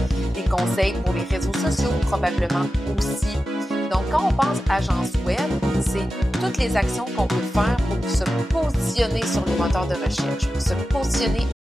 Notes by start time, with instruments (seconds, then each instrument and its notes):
0.10 analog synth bass A#1, analog polysynth F#3 C#4 E4 A#4, kick, closed hi-hat
0.23 closed hi-hat
0.34 analog polysynth F#3 C#4 E4 A#4, closed hi-hat
0.46 analog synth bass A#1, kick, closed hi-hat
0.58 analog synth bass A#2, analog polysynth F#3 C#4 E4 A#4, snare, clap
0.71 closed hi-hat
0.82 analog polysynth F#3 C#4 E4 A#4, kick, closed hi-hat
0.94 analog synth bass A#1, closed hi-hat
1.06 analog synth bass A#2, analog polysynth F#3 C#4 E4 A#4, kick, closed hi-hat
1.19 closed hi-hat
1.30 analog polysynth F#3 C#4 E4 A#4, kick, closed hi-hat
1.42 analog synth bass A#1, closed hi-hat
1.54 analog polysynth F#3 C#4 E4 A#4, snare, clap, closed hi-hat
1.67 analog synth bass C#2, closed hi-hat
1.78 analog synth bass C#2, analog polysynth G#3 C#4 E4 B4, open hi-hat
1.90 analog synth bass D2, closed hi-hat
2.02 analog synth bass C#2, kick, closed hi-hat
2.15 closed hi-hat
2.26 analog polysynth G#3 C#4 E4 B4, closed hi-hat
2.38 analog synth bass G#2, kick, closed hi-hat
2.50 analog synth bass C#3, analog polysynth G#3 C#4 E4 B4, snare, clap
2.63 closed hi-hat
2.74 analog polysynth G#3 C#4 E4 B4, kick, closed hi-hat
2.86 analog synth bass C#2, closed hi-hat
2.98 analog synth bass C#3, analog polysynth G#3 C#4 E4 B4, kick, closed hi-hat
3.11 closed hi-hat
3.22 analog polysynth G#3 C#4 E4 C#5, kick, closed hi-hat
3.34 analog synth bass C#2, closed hi-hat
3.46 analog polysynth G#3 C#4 E4 B4
3.70 analog polysynth G#3 C#4 E4 C#5
3.94 analog synth bass B1, analog polysynth F#3 B3 D#4 A#4, kick, closed hi-hat
4.07 closed hi-hat
4.18 analog polysynth F#3 B3 D#4 A#4, closed hi-hat
4.30 analog synth bass B1, kick, closed hi-hat
4.42 analog synth bass B2, analog polysynth F#3 B3 D#4 G#4, snare, clap
4.55 closed hi-hat
4.66 analog polysynth F#3 B3 D#4 A#4, kick, closed hi-hat
4.79 analog synth bass B1, closed hi-hat
4.90 analog synth bass B2, analog polysynth F#3 B3 D#4 F#4, kick, closed hi-hat
5.03 closed hi-hat
5.14 analog polysynth F#3 B3 D#4 A#4, kick, closed hi-hat
5.26 analog synth bass B1, closed hi-hat
5.38 analog polysynth F#3 B3 D#4 A#4, snare, clap, closed hi-hat
5.50 analog synth bass C#2, closed hi-hat
5.62 analog synth bass C#2, analog polysynth F#3 B3 D#4 A#4, open hi-hat
5.74 analog synth bass C2, closed hi-hat
5.86 analog synth bass B1, analog polysynth F#3 B3 D#4 A#4, kick, closed hi-hat
5.99 closed hi-hat
6.10 analog polysynth F#3 B3 D#4 C#5, closed hi-hat
6.22 analog synth bass B1, kick, closed hi-hat
6.34 analog synth bass B2, analog polysynth F#3 B3 D#4 A#4, snare, clap
6.47 closed hi-hat
6.58 analog polysynth F#3 B3 D#4 A#4, kick, closed hi-hat
6.70 analog synth bass B1, closed hi-hat
6.82 analog synth bass B2, analog polysynth F#3 B3 D#4 A#4, kick, closed hi-hat
6.95 closed hi-hat
7.06 analog polysynth F#3 B3 D#4 A#4, closed hi-hat
7.19 analog synth bass B1, closed hi-hat
7.30 analog synth bass B2, analog polysynth F#3 B3 D#4 B4, snare, clap, closed hi-hat
7.43 closed hi-hat
7.54 analog synth bass B1, analog polysynth F#3 B3 D#4 A#4, open hi-hat
7.67 analog synth bass B1, closed hi-hat
7.78 analog synth bass A#1, analog polysynth F#3 C#4 E4 A#4, kick, closed hi-hat
7.91 closed hi-hat
8.02 analog polysynth F#3 C#4 E4 A#4, closed hi-hat
8.14 analog synth bass A#1, kick, closed hi-hat
8.26 analog synth bass A#2, analog polysynth F#3 C#4 E4 A#4, snare, clap
8.39 closed hi-hat
8.50 analog polysynth F#3 C#4 E4 A#4, kick, closed hi-hat
8.63 analog synth bass A#1, closed hi-hat
8.74 analog synth bass A#2, analog polysynth F#3 C#4 E4 A#4, kick, closed hi-hat
8.87 closed hi-hat
8.99 analog polysynth F#3 C#4 E4 A#4, kick, closed hi-hat
9.11 analog synth bass A#1, closed hi-hat
9.22 analog polysynth F#3 C#4 E4 A#4, snare, clap, closed hi-hat
9.34 analog synth bass C#2, closed hi-hat
9.46 analog synth bass C#2, analog polysynth G#3 C#4 E4 B4, open hi-hat
9.58 analog synth bass D2, closed hi-hat
9.70 analog synth bass C#2, kick, closed hi-hat
9.83 closed hi-hat
9.94 analog polysynth G#3 C#4 E4 B4, closed hi-hat
10.06 analog synth bass G#2, kick, closed hi-hat
10.18 analog synth bass C#3, analog polysynth G#3 C#4 E4 B4, snare, clap
10.31 closed hi-hat
10.42 analog polysynth G#3 C#4 E4 B4, kick, closed hi-hat
10.55 analog synth bass C#2, closed hi-hat
10.66 analog synth bass F#2, analog polysynth G#3 C#4 F#4 A#4, kick, closed hi-hat
10.79 closed hi-hat
10.90 analog polysynth G#3 C#4 F#4 A#4, kick, closed hi-hat
11.03 analog synth bass A#1, closed hi-hat
11.14 analog polysynth G#3 C#4 F#4 A#4, snare, clap, closed hi-hat
11.27 analog synth bass F#1, closed hi-hat
11.38 analog synth bass C2, analog polysynth G#3 C#4 F#4 A#4, kick, open hi-hat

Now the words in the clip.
Des conseils pour les réseaux sociaux, probablement aussi. Donc, quand on pense agence web, c'est toutes les actions qu'on peut faire pour se positionner sur les moteurs de recherche, pour se positionner